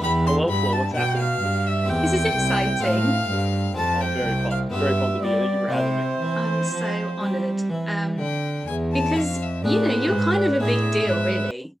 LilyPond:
<<
  \new Staff \with { instrumentName = "Oboe" } { \time 3/4 \key e \phrygian \tempo 4 = 62 b''16 c'''16 b''16 a''16 g''16 f''8 e''16 g''4 | f''8. r16 a''16 g''8 f''16 e''8 d''8 | c''2 r4 | r4 b'4 gis'8 b'8 | }
  \new Staff \with { instrumentName = "Violin" } { \time 3/4 \key e \phrygian b''16 c'''16 b''16 a''16 g''16 f''8 e''16 g''4 | f''4 a''16 g''8 f''16 e''8 d''8 | c''2 r8 g''8 | gis''16 a''16 f''16 e''16 d''16 c''8 d''16 e''4 | }
  \new Staff \with { instrumentName = "Harpsichord" } { \time 3/4 \key e \phrygian <b e' g'>2 <c' e' g'>4 | <c' f' a'>4 <c' f' a'>4 <b f' g'>4 | <c' e' g'>2. | r4 <b d' gis'>4 <b d' gis'>4 | }
  \new Staff \with { instrumentName = "Harpsichord" } { \clef bass \time 3/4 \key e \phrygian e,8 g,8 b,8 g,8 e,8 c,8 | a,8 g,8 f,8 c,8 g,8 g8 | c8 e8 f8 g8 e8 d8 | e,8 f,8 a,8 gis,8 a,8 gis,8 | }
  \new Staff \with { instrumentName = "Cello" } { \clef bass \time 3/4 \key e \phrygian e,8 g,8 b,8 g,8 e,8 c,8 | a,8 g,8 f,8 c,8 g,8 g8 | c8 e8 f8 g8 e8 d8 | e,8 f,8 a,8 gis,8 a,8 gis,8 | }
>>